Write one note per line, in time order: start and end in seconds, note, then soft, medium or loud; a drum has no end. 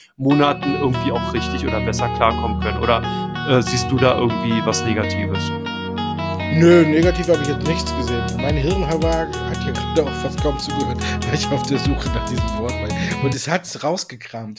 0.31 3.64 D#2 medium
0.31 3.64 A#2 medium
0.31 3.64 F#3 medium
0.31 0.52 F#4 medium
0.63 0.83 F#4 medium
0.94 1.08 E4 medium
1.15 1.29 E4 medium
1.36 1.56 F#4 medium
1.68 1.88 D#4 medium
1.99 2.19 G#4 medium
2.31 2.51 G#4 medium
2.62 2.76 F#4 medium
2.83 2.96 F#4 medium
3.04 3.24 G#4 medium
3.35 3.56 F#4 medium
3.67 6.99 F#2 medium
3.67 6.99 D#3 medium
3.67 6.99 A#3 medium
3.67 3.87 F#4 medium
3.98 4.19 F#4 medium
4.30 4.43 E4 medium
4.51 4.64 E4 medium
4.72 4.92 F#4 medium
5.03 5.24 D#4 medium
5.35 5.55 A#4 medium
5.66 5.86 A#4 medium
5.98 6.11 G#4 medium
6.19 6.32 E4 medium
6.40 6.60 D#4 medium
6.71 6.91 D#4 medium
7.03 10.35 D#2 medium
7.03 10.35 A#2 medium
7.03 10.35 F#3 medium
7.03 7.23 F#4 medium
7.03 kick loud
7.03 closed hi-hat medium
7.24 closed hi-hat soft
7.34 7.54 F#4 medium
7.34 closed hi-hat soft
7.45 closed hi-hat medium
7.65 7.79 E4 medium
7.65 closed hi-hat soft
7.87 8.00 E4 medium
7.87 closed hi-hat medium
8.07 8.28 F#4 medium
8.07 closed hi-hat soft
8.28 closed hi-hat medium
8.39 8.59 D#4 medium
8.49 kick medium
8.70 8.91 G#4 medium
8.70 kick loud
8.70 closed hi-hat medium
8.91 closed hi-hat soft
9.02 9.22 G#4 medium
9.02 kick medium
9.02 closed hi-hat soft
9.12 closed hi-hat medium
9.33 9.47 F#4 medium
9.33 closed hi-hat soft
9.54 9.68 F#4 medium
9.54 closed hi-hat medium
9.75 9.96 G#4 medium
9.75 closed hi-hat soft
9.96 closed hi-hat medium
10.07 10.27 F#4 medium
10.38 13.37 E2 medium
10.38 13.37 B2 medium
10.38 13.37 G#3 medium
10.38 10.58 G#4 medium
10.38 kick loud
10.38 closed hi-hat medium
10.59 closed hi-hat soft
10.70 10.90 G#4 medium
10.70 closed hi-hat soft
10.80 closed hi-hat medium
11.01 11.15 F#4 medium
11.01 closed hi-hat soft
11.22 11.36 F#4 medium
11.22 closed hi-hat medium
11.43 11.63 G#4 medium
11.43 closed hi-hat soft
11.64 closed hi-hat medium
11.75 11.95 F#4 medium
11.85 kick medium
12.06 12.26 E4 medium
12.06 kick loud
12.06 closed hi-hat medium
12.27 closed hi-hat medium
12.38 12.58 E4 medium
12.38 kick medium
12.38 closed hi-hat soft
12.48 closed hi-hat medium
12.69 12.83 D#4 medium
12.69 closed hi-hat soft
12.90 13.04 C#4 medium
12.90 closed hi-hat medium
12.90 high tom medium
13.00 high tom medium
13.11 13.31 B3 medium
13.11 closed hi-hat medium
13.21 mid tom medium
13.32 closed hi-hat medium
13.32 mid tom medium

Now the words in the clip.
Monaten irgendwie auch richtig oder besser klarkommen können. Oder äh, siehst du da irgendwie was Negatives? Nö, negativ habe ich jetzt nichts gesehen. Mein Hirn war, hat ja gerade auch fast kaum zugehört, weil ich auf der Suche nach diesem Wort war. Und es hat es rausgekramt.